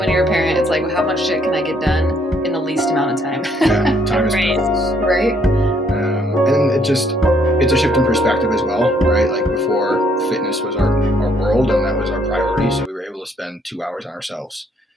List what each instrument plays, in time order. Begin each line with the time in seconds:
Already playing: upright piano D#5
0.07 upright bass D#2, upright piano D#3 C#5
0.12 upright piano F#4
0.54 upright piano C5
0.97 upright piano C#4 D#4 F#4 D#5
1.43 upright piano C#5
1.86 upright bass D#2, upright piano C#4 D#4 F#4
2.32 upright bass D#3
2.76 upright piano C#4 D#4 F#4 F5
3.65 upright bass G#1, upright piano G#3
3.70 upright piano F#4 D#5
4.13 upright piano C#5
4.50 upright piano D#5
4.55 upright piano C#4 F#4 G#4 A#4 F5
5.02 upright piano D#5
5.44 upright bass G#1, upright piano C#4 F#4 G#4 A#4
5.89 upright bass G#2
6.33 upright piano C#4 F#4 G#4 A#4 C#5
7.22 upright bass D#2, upright piano D#3 F#4 C5
7.70 upright piano A#4
7.93 upright piano C5
8.11 upright piano C#4 D#4 F#4 A#4
8.81 upright piano C5
8.99 upright bass D#2, upright piano C#4 D#4 F#4
9.04 upright piano F#4 C5
9.45 upright bass D#3
9.70 upright piano A#4
9.89 upright piano C#4 D#4 F#4 A#4
10.78 upright bass G#1, upright piano G#3 C#4 G#4
11.67 upright piano C#4 F#4 G#4 A#4 C5
12.37 upright piano A#4
12.56 upright bass C#2, upright piano C#3 G#4
12.61 upright piano F4